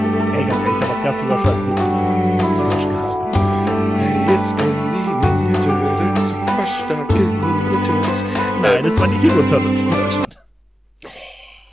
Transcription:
Already playing: tuba G2, cello section A3, santur G4 D5 E5
0.04 santur A4
0.13 santur A4
0.20 santur A4, tombak ka
0.27 santur A4
0.35 santur A4
0.50 cello section B3, santur B4, riq, tombak tek
0.59 santur A4
0.65 cello section B3, santur B4
0.82 cello section A3, santur A4, riq, tombak tek
1.14 tombak ka
1.30 cello section G3, santur G4
1.44 tuba G2, riq, tombak dum
1.61 tombak ka
1.70 cello section G3, santur G4
1.77 cello section F#3, santur F#4, riq, tombak tek
2.09 tombak ka
2.39 santur E4, riq, tombak tek
2.55 cello section D3, santur D4
2.70 riq, tombak tek
3.04 tombak ka
3.26 cello section A3
3.32 tuba G2, cello section G3, santur G4, riq, tombak dum
3.51 tombak ka
3.63 cello section A3, santur A4, tombak tek
3.98 tombak ka
4.27 santur B4, riq, tombak tek
4.58 cello section A3, santur A4, riq, tombak tek
4.92 tombak ka
5.05 cello section G3, santur G4
5.22 tuba G2, cello section F#3, santur F#4, riq, tombak dum
5.38 riq, tombak ka
5.54 riq, tombak tek
5.69 cello section G3, santur G4
5.85 riq, tombak ka
6.15 santur A4, riq, tombak tek
6.47 cello section B3, santur B4, riq, tombak tek
6.79 riq, tombak ka
7.09 tuba G2, cello section A3, santur A4, riq, tombak dum
7.27 tombak ka
7.41 cello section B3, santur B4
7.50 santur B4
7.59 santur B4
7.67 santur B4
7.73 santur B4, tombak ka
7.82 santur B4
7.89 santur B4
8.03 riq, tombak tek
8.08 santur C5
8.33 cello section B3, riq, tombak tek
8.38 santur B4
8.67 tombak ka
8.80 cello section A3, santur A4
8.95 tuba G2, cello section B3, riq, tombak dum
9.01 santur B4
9.15 tombak ka
9.26 cello section C4, santur C5, riq, tombak tek
9.62 tombak ka
9.86 santur C5
9.90 cello section D4, santur D5, riq, tombak tek
10.22 cello section C4

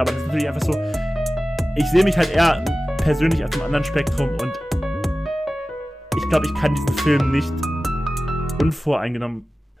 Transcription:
Already playing: 808-style bass E2
0.07 grand piano C#5, snare, clap, closed hi-hat
0.29 808-style bass G#2, grand piano E5
0.40 closed hi-hat
0.45 808-style bass E2
0.61 808-style bass G#2, kick, closed hi-hat
0.72 grand piano D#5, closed hi-hat
0.94 808-style bass E1, grand piano E5, closed hi-hat
1.16 grand piano D#5
1.26 closed hi-hat
1.37 grand piano E5
1.59 808-style bass E1, kick, closed hi-hat
1.80 grand piano F#5, closed hi-hat
2.01 grand piano D#5, closed hi-hat
2.13 closed hi-hat
2.23 snare, clap
2.34 808-style bass E1, kick
2.45 grand piano E5, closed hi-hat
2.56 808-style bass E2
2.66 808-style bass F#1, grand piano F#5, kick, closed hi-hat
2.88 grand piano C#5
2.99 808-style bass F#1, kick, closed hi-hat
3.10 grand piano A4
3.31 808-style bass E1, kick, closed hi-hat
3.53 grand piano B4, snare, clap, closed hi-hat
3.75 grand piano C#5
3.85 808-style bass A1, closed hi-hat
4.07 808-style bass F#1, kick, closed hi-hat
4.18 grand piano B4, closed hi-hat
4.28 808-style bass A1
4.39 grand piano C#5, closed hi-hat
4.61 grand piano B4
4.72 808-style bass G#1, kick, closed hi-hat
4.82 grand piano C#5
4.93 808-style bass G#2
5.04 808-style bass G#1, kick, closed hi-hat
5.26 grand piano D#5
5.47 grand piano C#5
5.69 grand piano B4
6.12 808-style bass C#2, analog synth pad C#3 E3 D#4, grand piano C#6, kick, closed hi-hat
6.23 cross-stick
6.33 grand piano D#6, closed hi-hat
6.44 closed hi-hat
6.55 grand piano B5
6.77 closed hi-hat
6.88 808-style bass C#2, kick, closed hi-hat
6.98 grand piano C#6, snare, clap
7.09 808-style bass G#2
7.20 808-style bass E2, grand piano E6, kick
7.63 grand piano D#6, closed hi-hat
7.85 808-style bass E1, analog synth pad G#3 F#4, grand piano E6, closed hi-hat
8.06 grand piano D#6
8.17 closed hi-hat
8.28 grand piano E6
8.49 closed hi-hat
8.60 808-style bass E1, kick

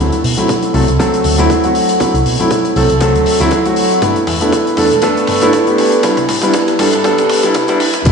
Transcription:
0.00 grand piano F#3 A3 C4 E4
0.12 closed hi-hat
0.24 picked electric bass B2, open hi-hat
0.37 grand piano F#3 A3 C4 E4, closed hi-hat
0.48 kick, closed hi-hat, mid tom
0.62 closed hi-hat
0.74 picked electric bass C2, grand piano F#3 A3 C4 A4, open hi-hat
0.88 picked electric bass C2, closed hi-hat
0.99 grand piano F#3 A3 C4 A4, kick, closed hi-hat, mid tom
1.14 closed hi-hat
1.24 picked electric bass D2, open hi-hat
1.38 picked electric bass D2, grand piano F#3 A3 C4 E4, closed hi-hat
1.50 kick, closed hi-hat, mid tom
1.63 grand piano F#3 A3 C4 F#4, closed hi-hat
1.75 open hi-hat
1.89 closed hi-hat
2.00 grand piano F#3 A3 C4 E4, muted picked electric bass stroke, kick, closed hi-hat, mid tom
2.14 picked electric bass C2, closed hi-hat
2.25 picked electric bass B2, open hi-hat
2.39 grand piano F#3 A3 C4 E4, closed hi-hat
2.51 kick, closed hi-hat, mid tom
2.65 closed hi-hat
2.76 picked electric bass C2, grand piano F#3 A3 C4 A4, open hi-hat
2.90 picked electric bass C2, closed hi-hat
3.01 grand piano F#3 A3 C4 A4, kick, closed hi-hat, mid tom
3.15 picked electric bass D2, closed hi-hat
3.26 open hi-hat
3.40 picked electric bass D2, grand piano F#3 A3 C4 E4, closed hi-hat
3.51 kick, closed hi-hat, mid tom
3.65 grand piano F#3 A3 C4 F#4, closed hi-hat
3.76 open hi-hat
3.91 closed hi-hat
4.02 picked electric bass G1, grand piano A3 B3 D4 E4, kick, closed hi-hat, mid tom
4.16 closed hi-hat
4.27 picked electric bass E2, open hi-hat, mid tom
4.41 grand piano A3 B3 D4 E4, closed hi-hat
4.52 kick, closed hi-hat, mid tom
4.67 closed hi-hat
4.77 picked electric bass E2, grand piano A3 B3 D4 A4, open hi-hat, mid tom
4.91 picked electric bass E1, closed hi-hat
5.02 grand piano A3 B3 D4 A4, kick, closed hi-hat, mid tom
5.17 closed hi-hat
5.27 picked electric bass G1, open hi-hat, mid tom
5.41 picked electric bass G1, grand piano A3 B3 D4 E4, closed hi-hat
5.53 kick, closed hi-hat, mid tom
5.67 grand piano A3 B3 D4 G4, closed hi-hat
5.78 open hi-hat, mid tom
5.92 closed hi-hat
6.03 grand piano G3 B3 D4 E4, muted picked electric bass stroke, kick, closed hi-hat, mid tom
6.17 picked electric bass C2, closed hi-hat, mid tom
6.29 picked electric bass A2, open hi-hat, mid tom
6.42 grand piano G3 B3 D4 E4, closed hi-hat, mid tom
6.54 kick, closed hi-hat, mid tom
6.68 closed hi-hat, mid tom
6.79 picked electric bass G2, grand piano G3 B3 D4 A4, open hi-hat, mid tom
6.93 picked electric bass G1, closed hi-hat, mid tom
7.04 grand piano G3 B3 D4 A4, kick, closed hi-hat, mid tom
7.18 picked electric bass C2, closed hi-hat, mid tom
7.30 open hi-hat, mid tom
7.43 picked electric bass C2, grand piano G3 B3 D4 E4, closed hi-hat, mid tom
7.54 picked electric bass C3, kick, closed hi-hat, mid tom
7.68 grand piano G3 B3 D4 E4, closed hi-hat, mid tom
7.80 open hi-hat, mid tom
7.94 closed hi-hat, mid tom
8.05 picked electric bass D2, grand piano F#3 A3 C4 E4, kick, closed hi-hat, crash, cabasa

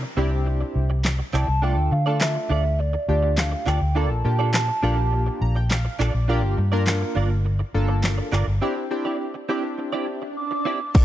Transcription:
0.02 muted clean electric guitar stroke
0.17 fingered electric bass C2, clean electric guitar C4 E4 G4 D5, synth keys C4 D4 E4 G4
0.31 muted clean electric guitar stroke
0.46 muted clean electric guitar stroke
0.61 muted clean electric guitar stroke
0.75 fingered electric bass C2
0.90 muted clean electric guitar stroke
1.05 snare, clap
1.19 muted clean electric guitar stroke
1.33 fingered electric bass C2, clean electric guitar C4 E4 G4 D5, soft synth lead A5, clap
1.48 fingered electric bass C2, muted clean electric guitar stroke
1.62 synth keys A3 D4 F4 A4, clean electric guitar D4 F4 A4 D5, soft synth lead G5
1.77 fingered electric bass D2
1.92 fingered electric bass D3, soft synth lead F5, muted clean electric guitar stroke
2.06 synth keys A3 D4 F4 A4, clean electric guitar D4 F4 A4 D5
2.21 soft synth lead E5, snare, clap
2.35 muted clean electric guitar stroke
2.50 fingered electric bass D2, clean electric guitar D4 F4 A4 D5
2.64 muted clean electric guitar stroke
2.79 soft synth lead D5, muted clean electric guitar stroke
2.93 muted clean electric guitar stroke
3.08 fingered electric bass D2, synth keys A3 D4 F4 G4, soft synth lead D5
3.23 muted clean electric guitar stroke
3.38 soft synth lead F5, snare, clap
3.52 muted clean electric guitar stroke
3.66 fingered electric bass D2, clean electric guitar D4 F4 A4 D5, soft synth lead G5, clap
3.81 fingered electric bass D2, muted clean electric guitar stroke
3.95 synth keys A#3 D4 F4 A4, clean electric guitar D4 F4 A4 D5, soft synth lead A5
4.10 fingered electric bass A#1, muted clean electric guitar stroke
4.25 fingered electric bass A#2, synth keys A#3 D4 F4 G4, muted clean electric guitar stroke
4.39 clean electric guitar D4 F4 A4 D5
4.54 snare, clap
4.68 muted clean electric guitar stroke
4.83 fingered electric bass A#1, synth keys A#3 D4 F4 G4, clean electric guitar D4 F4 A4 D5
4.97 muted clean electric guitar stroke
5.12 muted clean electric guitar stroke
5.26 muted clean electric guitar stroke
5.41 fingered electric bass A#1, synth keys A#5
5.56 synth keys G5, muted clean electric guitar stroke
5.70 synth keys F5, muted clean electric guitar stroke, snare, clap
5.85 muted clean electric guitar stroke
5.99 fingered electric bass A#1, clean electric guitar D4 F4 A4 D5, synth keys D5, clap
6.14 fingered electric bass A#1, muted clean electric guitar stroke
6.28 synth keys A#3 D4 F4 G4, clean electric guitar D4 F4 A#4 D5
6.43 fingered electric bass G1, muted clean electric guitar stroke
6.57 fingered electric bass G2, muted clean electric guitar stroke
6.72 synth keys A#3 D4 F4 A#4, clean electric guitar D4 F4 A#4 D5
6.87 snare, clap
7.01 muted clean electric guitar stroke
7.15 fingered electric bass G1, clean electric guitar D4 F4 A#4 D5
7.30 muted clean electric guitar stroke
7.45 muted clean electric guitar stroke
7.59 muted clean electric guitar stroke
7.74 fingered electric bass G1, synth keys A#3 D4 F4 A4
7.89 muted clean electric guitar stroke
8.04 snare, clap
8.18 muted clean electric guitar stroke
8.32 fingered electric bass G1, clean electric guitar D4 F4 A#4 D5, clap
8.47 fingered electric bass G1, muted clean electric guitar stroke
8.61 clean electric guitar C4 E4 G4 D5, synth keys C4 D4 E4 G4, swell
8.76 muted clean electric guitar stroke
8.91 synth keys C4 D4 E4 G4, muted clean electric guitar stroke
9.05 clean electric guitar C4 E4 G4 D5
9.34 muted clean electric guitar stroke
9.49 clean electric guitar C4 E4 G4 D5, synth keys C4 D4 E4 G4
9.64 muted clean electric guitar stroke
9.78 muted clean electric guitar stroke
9.93 clean electric guitar C4 E4 G4 D5
10.07 muted clean electric guitar stroke
10.22 muted clean electric guitar stroke
10.37 soft synth lead D6
10.51 muted clean electric guitar stroke
10.65 clean electric guitar C4 E4 G4 D5
10.80 muted clean electric guitar stroke
10.95 synth keys A3 D4 F4 A4 D5, clean electric guitar D4 F4 A4 D5, kick, crash, downlifter, shaker

